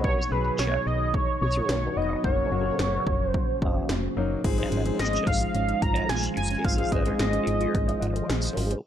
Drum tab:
CC |----------------|----------------|x---------------|----------------|
HH |----------------|----------------|xxxxxxxxxxxxxxxx|xxxxxxxxxxxxxxox|
SD |----o-------o---|----o-------o---|----o-------o---|----o-------o---|
BD |o-------o-------|o-----o-o-o-----|o-----o---o-----|o-o-----o-------|